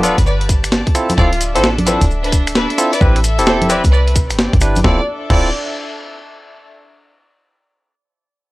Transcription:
Already playing: D1 G4 D5
0.00 B3 D4 F4 A4 B4 D5 A5, closed hi-hat
0.04 maracas
0.18 G1, kick, closed hi-hat, maracas
0.26 B4 D5, maracas
0.41 closed hi-hat
0.49 kick, closed hi-hat, maracas
0.64 finger snap, closed hi-hat, maracas
0.72 snare, maracas
0.87 kick, closed hi-hat
0.95 C4 D4 E4 F4 A4, finger snap, closed hi-hat, maracas
1.07 E5, closed hi-hat, high conga, maracas
1.12 A4
1.18 D1 C4 E4 F4 A4 D5, kick, maracas
1.33 closed hi-hat
1.41 closed hi-hat, maracas
1.55 A1 C4 E4 F4 A4 C5, closed hi-hat, maracas
1.63 snare, maracas
1.78 closed hi-hat, high conga
1.86 C4 D4 E4 F4 A4 B4, closed hi-hat, maracas
2.01 D1, kick, closed hi-hat, maracas
2.11 maracas
2.24 D4 B4, closed hi-hat
2.32 kick, closed hi-hat, maracas
2.47 finger snap, closed hi-hat, maracas
2.55 D4 B4, snare, maracas
2.70 closed hi-hat
2.78 C4 E4 F4 A4, finger snap, closed hi-hat, maracas
2.93 B4 D5, closed hi-hat, maracas
3.01 A1 C4 E4 G4 B4, kick, maracas
3.16 finger snap, closed hi-hat
3.24 closed hi-hat, maracas
3.39 E1 C4 E4 G4 A4, closed hi-hat, maracas
3.44 A4 C5 B5, snare, maracas
3.62 closed hi-hat, high conga
3.70 C4 E4 G4 B4 D5, closed hi-hat, maracas
3.84 C2, kick, closed hi-hat, maracas
3.93 C4 B4 D5, maracas
4.08 closed hi-hat
4.16 kick, closed hi-hat, maracas
4.27 G1 G4, finger snap, closed hi-hat, maracas
4.35 D5, snare, maracas
4.53 G1, kick, closed hi-hat
4.61 D4 E4 G4 B4, finger snap, closed hi-hat, maracas
4.76 closed hi-hat, high conga, maracas
4.84 D1 C4 D4 E4 F4 A4 D5, kick, snare
4.93 A4
5.01 E5
5.30 D1 C4 E4 F4 A4 D5, kick, crash

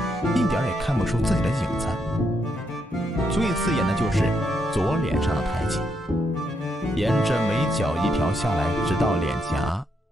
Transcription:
Already playing: G#4 B4 D5
0.00 F#3 F#5
0.22 A1 A2 D3 F3 A3 F4 A4 D5 F5
0.48 E3 A4 E5
0.95 A1 A2 D3 F3 A3 F4 D5
1.19 A1 A2 C#3 E3 A3 E4
1.23 A4 C#5 E5
1.69 E1 E2 C#3 E3 A3 E4
1.99 G1
2.06 G#1
2.12 A1
2.18 A#1 A#2 D3 F3 A#3 F4
2.43 D3 D5
2.56 C3 C5
2.68 D3 D5
2.92 F1 F2 D3 F3 A#3 F4 F5
3.16 A#1 A#2 D3 E3 G3 A#3 G4 A#4 E5
3.42 G3 A#4 D5 G5
3.65 A#1 A#2 D3 G3 A#3 G4
3.90 F3 F5
3.95 F#1
4.02 G1
4.08 G#1
4.14 A1 A2 E3 A3 C#4 A4 C#5 E5
4.38 D3 A4 D5
4.87 E1 E2 C#3 E3 A3 C#4 A4 C#5
5.11 D2 D3 F#3 C4 D4 A4 C5 F#5
5.60 A1 A2 F#3 C4 D4 A4
6.08 E2 E3 B3 D4 G#4
6.34 D3 D5
6.46 C#3 C#5
6.58 D3 D5
6.82 B1 B2 E3 F#3 B3 D4 G#4 F#5
7.06 A1 A2 E3 A3 C#4 A4 C#5 E5
7.54 E1 E2 E3 A3 C#4 A4
7.79 D3 D5
7.86 C#3 C#5
7.93 D3 F4 A4 D5
8.03 D2 D3 F3 A3 D4 A4
8.76 A1 A2 F3 A3 D4 A4
9.00 D2 D3 F3 A3 D4 A4
9.49 A1 A2 F3 A3 D4 A4

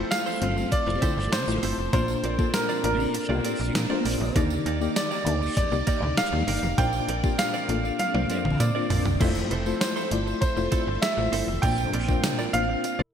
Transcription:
Already playing: F3 A3 C4 E4 F4 A4 C5
0.11 F5, muted clean electric guitar stroke, snare, closed hi-hat, tambourine
0.26 C4 E4 A4 C5, tambourine
0.41 G1 A3 C4 F4 C5, muted clean electric guitar stroke, closed hi-hat
0.57 muted clean electric guitar stroke, tambourine
0.71 D5, muted clean electric guitar stroke, kick, closed hi-hat, tambourine
0.87 F1 A3 E4 F4 C5, muted clean electric guitar stroke
1.02 C4 E4 A4 C5, kick, closed hi-hat, tambourine
1.17 G1, muted clean electric guitar stroke
1.32 C5, muted clean electric guitar stroke, snare, closed hi-hat, tambourine
1.47 A1 A3 E4 F4 C5, muted clean electric guitar stroke
1.63 G1 C4 E4 A4 C5, open hi-hat, tambourine
1.78 F1, muted clean electric guitar stroke
1.93 A#1 A#2 A#3 C4 D4 F4 A#4 C5 D5, kick, closed hi-hat, tambourine
2.08 tambourine
2.23 A#1 C4 F4 A#4 D5, closed hi-hat
2.38 A#3 C4 D4 F4 A4 A#4 D5, kick, tambourine
2.54 A#4, snare, closed hi-hat, tambourine
2.69 C4 F4 A#4 D5, tambourine
2.84 A1 A#3 D4 F4 A#4 D5, muted clean electric guitar stroke, closed hi-hat
2.99 muted clean electric guitar stroke, tambourine
3.14 muted clean electric guitar stroke, closed hi-hat, tambourine
3.29 C2 A#3 C4 D4 F4 G4 A#4 D5
3.44 C4 F4 A#4 D5, closed hi-hat, tambourine
3.60 A#1, muted clean electric guitar stroke
3.75 A#2, muted clean electric guitar stroke, snare, closed hi-hat, tambourine
3.90 A#3 C4 D4 F4 A#4 C5 D5
4.05 A#1 C4 F4 A#4 D5, open hi-hat, tambourine
4.20 A#1, muted clean electric guitar stroke
4.35 D#2 D#3 A#3 D#4 G4 D5, kick, closed hi-hat, tambourine
4.50 tambourine
4.66 D#2 A#3 D#4 G4 D5, closed hi-hat
4.81 A#3 D#4 G4 D5, tambourine
4.96 D5, snare, closed hi-hat, tambourine
5.11 A#3 D#4 G4 D5, tambourine
5.26 D2 A#3 D#4 G4 D5, muted clean electric guitar stroke, closed hi-hat
5.41 muted clean electric guitar stroke, tambourine
5.56 D5, muted clean electric guitar stroke, kick, closed hi-hat, tambourine
5.72 C2 A#3 D#4 G4 D5, muted clean electric guitar stroke, tambourine
5.87 A#3 D#4 G4 D5, kick, closed hi-hat, tambourine
6.02 D2, muted clean electric guitar stroke
6.17 F5, muted clean electric guitar stroke, snare, closed hi-hat, tambourine
6.32 D#2 A#3 D#4 G4 D5, muted clean electric guitar stroke
6.47 G1 A#3 D#4 G4 D5, open hi-hat, tambourine
6.63 F1, muted clean electric guitar stroke, tambourine
6.78 A#1 A#2 A#3 C4 D4 F4 A#4 C5 D5 G5, kick, closed hi-hat, tambourine
6.93 tambourine
7.08 A#1 C4 F4 A#4 D5, closed hi-hat
7.23 A#3 C4 D4 F4 G4 A#4 D5, kick, tambourine
7.38 F5, muted clean electric guitar stroke, snare, closed hi-hat, tambourine
7.54 C4 F4 A#4 D5, tambourine
7.68 A1 A#3 D4 F4 A4, muted clean electric guitar stroke, closed hi-hat
7.84 muted clean electric guitar stroke, tambourine
7.99 F5, muted clean electric guitar stroke, closed hi-hat, high tom, tambourine
8.14 C2 A#3 C4 D4 F4 A#4 C5 D5, high tom
8.29 C4 F4 A#4 D5, closed hi-hat, tambourine
8.45 A#1, muted clean electric guitar stroke, mid tom
8.60 A#2 D5, muted clean electric guitar stroke, closed hi-hat, mid tom, tambourine
8.75 A#3 C4 D4 F4 A#4 D5
8.90 A#1 C4 F4 A#4 D5, floor tom, open hi-hat, tambourine
9.05 C2, muted clean electric guitar stroke, floor tom, tambourine
9.20 F1 F3 A3 C4 E4 F4 A4 C5 E5, kick, crash, tambourine
9.35 tambourine
9.50 F1 C4 E4 A4 C5, closed hi-hat
9.66 A3 C4 E4 F4 A4 C5, tambourine
9.81 C5, snare, closed hi-hat, tambourine
9.96 C4 E4 A4 C5, tambourine
10.11 G1 A3 E4 F4 D5, muted clean electric guitar stroke, closed hi-hat
10.26 muted clean electric guitar stroke, tambourine
10.41 C5, muted clean electric guitar stroke, kick, closed hi-hat, tambourine
10.57 F1 A3 E4 F4 C5, muted clean electric guitar stroke, tambourine
10.71 C4 E4 A4 C5, kick, closed hi-hat, tambourine
10.87 G1, muted clean electric guitar stroke
11.02 E5, muted clean electric guitar stroke, snare, closed hi-hat, tambourine
11.17 A1 A3 E4 F4 C5, muted clean electric guitar stroke
11.32 G1 C4 E4 A4 C5, open hi-hat, tambourine
11.48 F1, muted clean electric guitar stroke
11.62 A#1 A#2 A#3 C4 D4 F4 A#4 C5 D5 G5, kick, closed hi-hat, tambourine
11.78 tambourine
11.93 A#1 C4 F4 A#4 D5, closed hi-hat
12.08 A#3 C4 D4 F4 A#4 C5 D5, kick, tambourine
12.23 muted clean electric guitar stroke, snare, closed hi-hat, tambourine
12.39 C4 F4 A#4 D5, tambourine
12.53 A1 A#3 D4 F4 C5 F5, muted clean electric guitar stroke, closed hi-hat
12.69 muted clean electric guitar stroke
12.84 muted clean electric guitar stroke, closed hi-hat, tambourine
12.99 C2 A#3 D4 F4 D5

